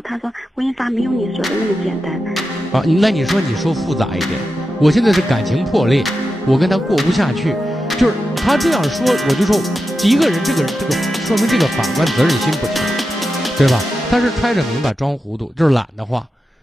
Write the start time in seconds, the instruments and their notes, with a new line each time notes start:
0.99 supersaw synth F3 G#3 C4 G4 C5, analog synth pad F3 G#3 C4 G4
1.34 supersaw synth F3 G#3 C4 G4 C5
1.45 supersaw synth F3 G#3 C4 G4 C5, clap
1.68 supersaw synth F3 G#3 C4 G4 A#4
1.91 supersaw synth F3 G#3 C4 G4 D#5
2.03 supersaw synth F3 G#3 C4 G4 C5
2.26 supersaw synth F3 G#3 C4 G4 C5
2.37 clap
2.49 supersaw synth F3 G#3 C4 G4 C5
2.72 supersaw synth F3 G#3 C4 G4 C5
2.83 analog synth pad E3 G3, supersaw synth E3 G3 C4 G4 C5
3.18 supersaw synth E3 G3 C4 G4 C5
3.30 supersaw synth E3 G3 C4 G4 C5, clap
3.53 supersaw synth E3 G3 C4 G4 A#4
3.76 supersaw synth E3 G3 C4 G4 E5
3.87 supersaw synth E3 G3 C4 G4 C5
4.10 supersaw synth E3 G3 C4 G4 C5
4.22 clap
4.33 supersaw synth E3 G3 C4 G4 C5
4.57 supersaw synth E3 G3 C4 G4 C5
4.68 supersaw synth F3 G#3 C4 G4 C5, analog synth pad F3 G#3 C4
5.03 supersaw synth F3 G#3 C4 G4 C5, flute G#5
5.14 supersaw synth F3 G#3 C4 G4 C5, flute D#5, clap
5.37 supersaw synth F3 G#3 C4 G4 A#4
5.60 supersaw synth F3 G#3 C4 G4 D#5
5.72 supersaw synth F3 G#3 C4 G4 C5
5.83 flute C5
5.95 supersaw synth F3 G#3 C4 G4 C5, flute C5
6.07 flute C5, clap
6.18 supersaw synth F3 G#3 C4 G4 C5
6.41 supersaw synth F3 G#3 C4 G4 C5
6.53 supersaw synth D#3 G#3 A#3 G#4 A#4, analog synth pad D#3 A#3 G#4
6.76 flute C5
6.87 supersaw synth D#3 G#3 A#3 G#4 A#4
6.99 supersaw synth D#3 G#3 A#3 G#4 A#4, clap
7.22 supersaw synth D#3 G#3 A#3 G#4 A#4
7.45 supersaw synth D#3 G#3 A#3 G#4 C5, flute D#5, swell
7.57 supersaw synth D#3 G#3 A#3 G#4 A#4
7.68 supersaw synth D#3 G#3 A#3 G#4 C5
7.91 clap
8.03 supersaw synth D#3 G#3 A#3 G#4 C5
8.14 supersaw synth D#3 G#3 A#3 G#4 C5
8.36 clean electric guitar F3 G#3 C4 G4, analog synth pad F3 G#3 C4 G4, supersaw synth F3 G#3 C4 G4 C5, kick, snare, closed hi-hat, riser, shaker
8.49 closed hi-hat, shaker
8.60 open hi-hat, shaker
8.72 supersaw synth F3 G#3 C4 G4 C5, flute G#5, closed hi-hat, shaker
8.83 supersaw synth F3 G#3 C4 G4 C5, flute D#5, kick, snare, closed hi-hat, shaker
8.95 closed hi-hat, shaker
9.05 clean electric guitar F3 G#3 C4 G4, supersaw synth F3 G#3 C4 G4 A#4, open hi-hat, shaker
9.18 closed hi-hat, shaker
9.30 supersaw synth F3 G#3 C4 G4 D#5, kick, snare, closed hi-hat, shaker
9.41 supersaw synth F3 G#3 C4 G4 C5, closed hi-hat, shaker
9.53 open hi-hat, shaker
9.64 supersaw synth F3 G#3 C4 G4 C5, closed hi-hat, shaker
9.76 kick, snare, closed hi-hat, shaker
9.87 supersaw synth F3 G#3 C4 G4 C5, flute C5, closed hi-hat, shaker
9.99 open hi-hat, shaker
10.10 supersaw synth F3 G#3 C4 G4 C5, closed hi-hat, shaker
10.21 clean electric guitar E3 G3 C4 G4, supersaw synth E3 G3 C4 G4 C5, analog synth pad E3 G3 G4, kick, snare, closed hi-hat, shaker
10.34 closed hi-hat, shaker
10.45 open hi-hat, shaker
10.57 supersaw synth E3 G3 C4 G4 C5, flute C5, closed hi-hat, shaker
10.68 supersaw synth E3 G3 C4 G4 C5, flute C5, kick, snare, closed hi-hat, shaker
10.80 closed hi-hat, shaker
10.90 clean electric guitar E3 G3 C4 E4, supersaw synth E3 G3 C4 G4 A#4, open hi-hat, shaker
11.03 closed hi-hat, shaker
11.14 supersaw synth E3 G3 C4 G4 E5, kick, snare, closed hi-hat, shaker
11.26 supersaw synth E3 G3 C4 G4 C5, closed hi-hat, shaker
11.37 open hi-hat, shaker
11.48 clean electric guitar E3 G3 C4 G4, supersaw synth E3 G3 C4 G4 C5, closed hi-hat, shaker
11.60 kick, snare, closed hi-hat, shaker
11.72 supersaw synth E3 G3 C4 G4 C5, closed hi-hat, shaker
11.83 open hi-hat, shaker
11.95 supersaw synth E3 G3 C4 G4 C5, closed hi-hat, shaker
12.05 clean electric guitar F3 G#3 C4 G4, supersaw synth F3 G#3 C4 G4 C5, analog synth pad F3 G#3 G4, kick, snare, closed hi-hat, shaker
12.18 closed hi-hat, shaker
12.30 snare, open hi-hat, shaker
12.41 supersaw synth F3 G#3 C4 G4 C5, flute G#5, closed hi-hat, shaker
12.53 supersaw synth F3 G#3 C4 G4 C5, flute D#5, kick, snare, closed hi-hat, shaker
12.64 closed hi-hat, shaker
12.75 clean electric guitar F3 G#3 C4 G4, supersaw synth F3 G#3 C4 G4 A#4, snare, open hi-hat, shaker
12.87 closed hi-hat, shaker
12.99 supersaw synth F3 G#3 C4 G4 D#5, kick, snare, closed hi-hat, shaker
13.10 supersaw synth F3 G#3 C4 G4 C5, closed hi-hat, shaker
13.22 flute C5, snare, open hi-hat, shaker
13.33 supersaw synth F3 G#3 C4 G4 C5, flute C5, closed hi-hat, shaker
13.45 flute C5, kick, snare, closed hi-hat, shaker
13.57 supersaw synth F3 G#3 C4 G4 C5, closed hi-hat, shaker
13.68 snare, open hi-hat, shaker
13.80 supersaw synth F3 G#3 C4 G4 C5, closed hi-hat, shaker
13.91 supersaw synth D#3 G#3 A#3 G#4 A#4
14.26 supersaw synth D#3 G#3 A#3 G#4 A#4
14.37 supersaw synth D#3 G#3 A#3 G#4 A#4
14.60 supersaw synth D#3 G#3 A#3 G#4 A#4
14.84 supersaw synth D#3 G#3 A#3 G#4 C5